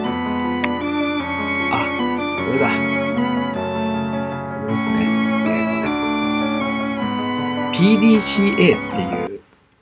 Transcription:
X:1
M:6/8
L:1/16
Q:3/8=52
K:F#m
V:1 name="Violin"
_c'4 d'2 ^c'4 _c' d' | c'4 b2 a4 z2 | c'4 e'2 d'4 c'2 | b4 d'2 c'4 ^e2 |]
V:2 name="Cello"
_C4 D2 ^C4 _C D | C4 B,2 A,4 z2 | C4 E2 D4 C2 | B,4 D2 C4 ^E,2 |]
V:3 name="Grand piano" clef=bass
=F,, _A, =F, D F, D F,, A, F, D F, D | F,, A, C, C C, C F,, A, C, C C, C | A,, A, E, C E, C D,, A, A,, C A,, C | G,, G, D, D D, D C,, G, G,, B, G,, B, |]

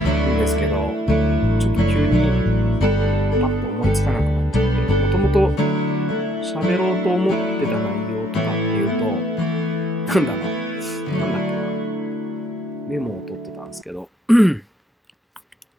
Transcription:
X:1
M:4/4
L:1/16
Q:1/4=87
K:D
V:1 name="Steel-string acoustic guitar"
[D,F,A,DE]3 [A,DE]3 [F,A,DE]4 [F,A,DE]2 [F,A,DE]4 | [G,B,DA]3 [B,DA]3 [G,B,DA]4 [G,B,DA]2 [G,B,DA]4 | [D,F,A,DE]3 [A,DE]3 [F,A,DE]4 [F,A,DE]2 [F,A,DE]4 | [A,,E,A,B,E]3 [A,B,E]3 [E,A,B,E]4 [E,A,B,E]2 [E,A,B,E]4 |
[D,F,A,DE]16 |]
V:2 name="Fingered electric bass" clef=bass
D,,4- D,, z D,,2 A,,,2 F,,,2 B,,,2 A,,,2 | G,,,4- G,,, z G,,,2 D,,2 B,,,2 G,,,2 C,,2 | z16 | z16 |
z16 |]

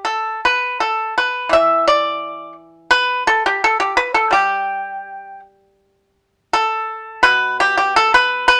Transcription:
X:1
M:2/4
L:1/16
Q:1/4=84
K:none
V:1 name="Pipa"
A2 B2 A2 B2 | e2 d4 z2 | B2 A G A G B A | G6 z2 |
z4 A4 | B2 G G A B2 B |]
V:2 name="Pipa" clef=bass
z8 | E,8- | E,4 z4 | G,8- |
G,4 z4 | B,,8 |]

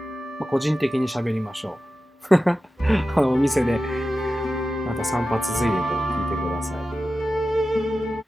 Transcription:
X:1
M:5/4
L:1/8
Q:1/4=109
K:Dm
V:1 name="Oboe"
d8 z2 | =B2 A2 c2 c3 d- | d4- d z4 z |]
V:2 name="Viola"
z8 z2 | G8 F2- | F4 F A4- A |]
V:3 name="Harp"
z8 z2 | D2 A C2 A C2 A C | A2 C A2 D A2 A, A |]
V:4 name="Upright bass" clef=bass
z8 z2 | D,,8- D,,2 | D,,8- D,,2 |]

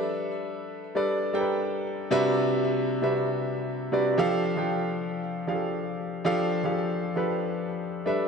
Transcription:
X:1
M:4/4
L:1/16
Q:1/4=116
K:Flyd
V:1 name="Grand piano"
[G,DABe]4 z3 [G,DABd]2 z [G,DA_B=Bg]4- [G,DA_B=Bg] z | [C,G,D^FBe]6 z [C,G,DFBe]6 z [C,G,DFBd]2 | [F,DGAf]2 z [F,DGAg]6 z [F,DG_A=Af]4- [F,DG_A=Af] z | [F,DGAf]2 z [F,DG_A=Af]3 z [F,DGAB]6 z [G,DABe]2 |]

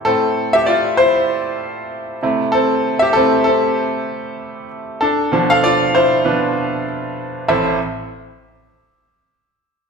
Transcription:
X:1
M:4/4
L:1/16
Q:"Swing 16ths" 1/4=97
K:Am
V:1 name="Grand piano"
A3 [Ge] [Fd]2 [Ec]8 z2 | [CA]3 [Ge] [CA]2 [CA]8 z2 | [DA]3 [Af] [Fd]2 [Ec]2 B4 z4 | [CEAe]2 z12 z2 |]
V:2 name="Grand piano" clef=bass
[A,,A,C]2 z12 [C,A,E]2 | z4 [C,A,E]2 z8 z2 | z2 [B,,F,D]6 [B,,F,D]2 z6 | A,,,2 z12 z2 |]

